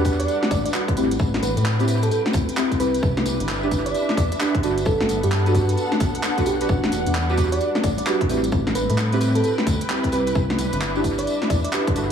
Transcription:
Already playing: E2 G3 D4 B4 F#5
0.05 D4 F#4 G4 B4, kick, open hi-hat, tambourine
0.19 D5, closed hi-hat, tambourine
0.28 closed hi-hat, tambourine
0.43 snare
0.51 A1 D5, kick, open hi-hat, tambourine
0.65 D5, closed hi-hat, tambourine
0.73 D4 F#4 G4 B4, clap, tambourine
0.88 kick, closed hi-hat
0.97 A1 C4 E4 G4 B4, open hi-hat, tambourine
1.05 B4
1.11 closed hi-hat, tambourine
1.19 A1, kick, tambourine
1.34 snare
1.43 A1 B4, open hi-hat, tambourine
1.57 A2 B4, closed hi-hat, tambourine
1.65 clap, tambourine
1.73 G5
1.79 C4 E4 G4 B4, closed hi-hat, tambourine
1.88 C4 E4 G4 B4, open hi-hat, tambourine
2.02 A4, closed hi-hat, tambourine
2.11 A4, closed hi-hat, tambourine
2.26 snare
2.33 D2, kick, open hi-hat, tambourine
2.48 closed hi-hat, tambourine
2.57 C4 E4 G4 B4, clap, tambourine
2.71 kick, closed hi-hat, tambourine
2.80 C2 C4 E4 G4 B4, open hi-hat, tambourine
2.94 closed hi-hat, tambourine
3.03 C2 D4 G4, kick, tambourine
3.17 snare
3.26 C2, open hi-hat, tambourine
3.40 G1, closed hi-hat, tambourine
3.46 E5, clap, tambourine
3.63 D4 E4 G4 B4, tambourine
3.71 D4 E4 G4 B4, kick, open hi-hat, tambourine
3.86 D5, closed hi-hat, tambourine
3.94 closed hi-hat, tambourine
4.09 snare
4.17 E2 D5, kick, open hi-hat, tambourine
4.32 D5, closed hi-hat, tambourine
4.40 D4 E4 G4 B4, clap, tambourine
4.55 kick, closed hi-hat
4.63 G1 B3 D4 F#4 A4 B4 F#5, open hi-hat, tambourine
4.78 closed hi-hat, tambourine
4.85 G1 A4, kick, tambourine
4.93 F#5
4.97 A4, snare
5.09 G1, open hi-hat, tambourine
5.23 G2 G4, closed hi-hat, tambourine
5.32 clap, tambourine
5.46 D4 F#4 A4 B4, closed hi-hat, tambourine
5.55 D4 F#4 A4 B4, kick, open hi-hat, tambourine
5.69 closed hi-hat, tambourine
5.77 closed hi-hat, tambourine
5.92 snare
6.00 B1, kick, open hi-hat, tambourine
6.15 closed hi-hat, tambourine
6.23 clap, tambourine
6.38 D4 F#4 A4 B4, kick, closed hi-hat, tambourine
6.46 B1 G4, open hi-hat, tambourine
6.61 D4 F#4 G4 B4, closed hi-hat, tambourine
6.69 E1 G3 D4, kick, tambourine
6.84 snare
6.92 E1, open hi-hat, tambourine
7.06 E2 G3, closed hi-hat, tambourine
7.14 clap, tambourine
7.29 D4 F#4 G4 B4, tambourine
7.37 D4 F#4 G4 B4, kick, open hi-hat, tambourine
7.52 D5, closed hi-hat, tambourine
7.60 closed hi-hat, tambourine
7.75 snare
7.83 A1 D5, kick, open hi-hat, tambourine
7.98 D5, closed hi-hat, tambourine
8.06 D4 F#4 G4 B4, clap, tambourine
8.21 kick, closed hi-hat
8.29 A1 C4 E4 G4 B4, open hi-hat, tambourine
8.44 closed hi-hat, tambourine
8.52 A1, kick, tambourine
8.60 B4
8.67 snare
8.75 A1 B4, open hi-hat, tambourine
8.90 A2 B4, closed hi-hat, tambourine
8.94 G5, clap, tambourine
9.12 C4 E4 G4 B4, closed hi-hat, tambourine
9.21 C4 E4 G4 B4, open hi-hat, tambourine
9.35 A4, closed hi-hat, tambourine
9.44 A4, closed hi-hat, tambourine
9.58 snare
9.67 D2, kick, open hi-hat, tambourine
9.81 closed hi-hat, tambourine
9.90 C4 E4 G4 B4, clap, tambourine
10.04 kick, closed hi-hat, tambourine
10.12 C2 C4 E4 G4 B4, open hi-hat, tambourine
10.27 closed hi-hat, tambourine
10.35 C2 D4 B4, kick, tambourine
10.50 E5, snare
10.58 C2, open hi-hat, tambourine
10.73 G1, closed hi-hat, tambourine
10.81 clap, tambourine
10.95 D4 E4 G4 B4, tambourine
11.04 D4 E4 G4 B4, kick, open hi-hat, tambourine
11.18 D5, closed hi-hat, tambourine
11.27 closed hi-hat, tambourine
11.42 snare
11.50 E2 D5, kick, open hi-hat, tambourine
11.64 D5, closed hi-hat, tambourine
11.73 D4 E4 G4 B4, clap, tambourine
11.87 kick, closed hi-hat
11.96 G1 B3 D4 F#4 A4 B4 F#5, open hi-hat, tambourine

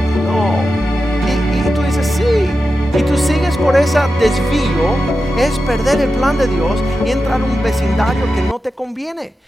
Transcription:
Already playing: D2 A2 D3 F#3 A3 D4 F#4 A4 D5 F#5 A5
0.14 F#2 A3 D4 F#4 A4 D5
0.79 A1
1.22 D3 F#3 A3 D4 A4
1.65 D2 A3 D4 F#4 A4 D5
2.06 F#3 A3 D4 A4
2.51 C#2
2.92 D2 F#2 D3 F#3 B3 C#4 D4 F#4 B4 C#5 C#6
3.58 E2 D4 F#4 B4 C#5
3.65 F#5
4.21 F#1 B3 C#4 F#4
4.64 D3 F#3 B3 C#4 F#4
5.07 E1 C#4 D4 F#4 B4 E5
5.92 F#1 F#2 C#3 F#3 A3 C#4 F#4 A4 C#5 F#5
7.00 A1 A3 C#4 F#4 A4 C#5
7.65 C#2 B5
8.06 F#2 C#3 F#3 A3 C#4 F#4

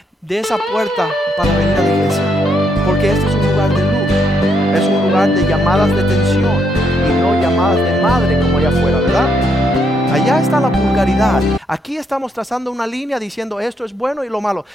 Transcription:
0.44 A4
0.60 B4
1.11 D5
1.43 G1 G2 D3 G3 B3 D4 G4 B4
1.76 G2 G3 B3 D4 B4 F5
2.10 G2 D3 G3 B3 D4 B4 E5
2.46 D5
2.76 G1 G3 B3 D4 B4
3.09 G3 B3 D4 A4 B4
3.26 B4
3.41 G2 D3 G3 B3 D4 B4
3.72 B4 C5
3.76 G3 B3 D4 D5
4.08 G1 G2 D3 G3 B3 D4 G4 B4
4.42 G2 G3 B3 D4 B4 F5
4.75 G2 D3 G3 B3 D4 B4 E5
5.10 D5
5.41 G1 G3 B3 D4 B4
5.75 G3 B3 D4 A4 B4
5.93 B4
6.08 G2 D3 G3 B3 D4 B4
6.42 G3 D4 C5
6.74 F1 F2 C3 F3 A3 C4 F4 A4
7.08 F2 C4 F4 A4 F5
7.41 F3 C4 F4 A4 E5
7.77 D5
8.07 F1 F3 C4 F4 A4
8.41 C4 F4 A4
8.59 B4
8.74 F3 C4 F4 A4
9.07 C2 C3 E3 G3 C4 D4 E4 G4 D5
9.26 F5
9.41 C3 E3 G3 C4 D4 G4
9.74 C3 G3 C4 D4 G4 G5
10.07 C3 E3 G3 C4 D4 G4
10.74 C2 G3 C4 D4 G4 G5
11.07 G3 C4 D4 G4
11.40 C3 E3 G3 C4 D4 G4

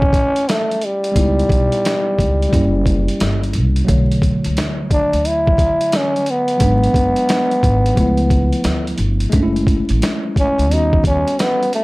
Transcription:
Already playing: A1 A3 C#4 E4 G#5
0.02 kick
0.13 kick, closed hi-hat
0.36 closed hi-hat
0.49 A3, snare, closed hi-hat
0.71 closed hi-hat
0.82 G3, closed hi-hat
1.04 closed hi-hat
1.12 C#2 G3 B3
1.16 D#4 E4, kick, closed hi-hat
1.39 closed hi-hat
1.49 B1, kick, closed hi-hat
1.72 closed hi-hat
1.85 snare, closed hi-hat
2.19 C#2, kick, closed hi-hat
2.42 closed hi-hat
2.49 G3 A#3, kick
2.53 F#1 C#4 E4, closed hi-hat
2.86 kick, closed hi-hat
3.08 closed hi-hat
3.20 G1, snare, closed hi-hat
3.43 closed hi-hat
3.53 C2, closed hi-hat
3.76 closed hi-hat
3.85 B1 F#3 A3 C#5, kick, closed hi-hat
3.91 D3
4.12 closed hi-hat
4.22 kick, closed hi-hat
4.44 C#2, closed hi-hat
4.57 snare, closed hi-hat
4.91 D4, kick, closed hi-hat
5.13 D2, closed hi-hat
5.25 E4, closed hi-hat
5.47 kick
5.58 kick, closed hi-hat
5.81 closed hi-hat
5.92 snare, closed hi-hat
5.96 C#4
6.16 closed hi-hat
6.26 closed hi-hat
6.31 B3
6.48 closed hi-hat
6.57 G#1 F#3 G#3, kick, closed hi-hat
6.61 B3 D4
6.84 closed hi-hat
6.94 F#1, kick, closed hi-hat
7.16 closed hi-hat
7.29 snare, closed hi-hat
7.51 closed hi-hat
7.63 G#1, kick, closed hi-hat
7.86 closed hi-hat
7.94 C#2 F3 A3, kick, closed hi-hat
7.98 B3 E4
8.17 closed hi-hat
8.30 kick, closed hi-hat
8.53 closed hi-hat
8.64 D2, snare, closed hi-hat
8.87 closed hi-hat
8.98 G1, closed hi-hat
9.20 closed hi-hat
9.30 F#1 G#3 A3, kick, closed hi-hat
9.34 C#4 D4
9.43 E4
9.56 closed hi-hat
9.67 kick, closed hi-hat
9.89 A1, closed hi-hat
10.02 snare, closed hi-hat
10.36 C#4, kick, closed hi-hat
10.58 C#2, closed hi-hat
10.67 D#2 G3 B3 C#4, closed hi-hat
10.73 D#4 F#4
10.93 kick
11.04 C#4, kick, closed hi-hat
11.28 closed hi-hat
11.39 B3, snare, closed hi-hat
11.63 closed hi-hat
11.73 A3, closed hi-hat

